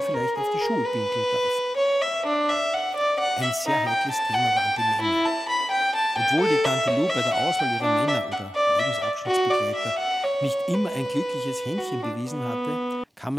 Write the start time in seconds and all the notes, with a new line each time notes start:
Already playing: C#5
0.14 A#4
0.37 G#4
0.60 A#4
0.85 B4
1.77 C#5
2.02 E5
2.26 D4
2.49 E5
2.73 F#5
2.96 D5
3.20 F#5
3.42 E5
3.66 D#4
3.88 G5
4.11 A5
4.34 F#5
4.57 G5
4.79 A5
5.01 E4
5.25 A5
5.49 B5
5.71 G5
5.95 A5
6.18 G5
6.40 A4
6.65 E5
6.87 C#5
7.10 E5
7.34 F#5
7.59 G5
7.83 D4
8.08 E5
8.32 F#5
8.55 D5
8.79 E5
9.03 D5
9.26 F#4
9.50 D5
9.75 E5
9.99 F#5
10.23 C#5
10.74 B4
11.78 F#4
12.03 D4
12.28 B3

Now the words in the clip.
vielleicht auf die Schuhe pinkeln darf. Ein sehr heikles Thema waren die Männer. Obwohl die Tante Lou bei der Auswahl ihrer Männer oder Lebensabschnittsbegleiter nicht immer ein glückliches Händchen bewiesen hatte, kam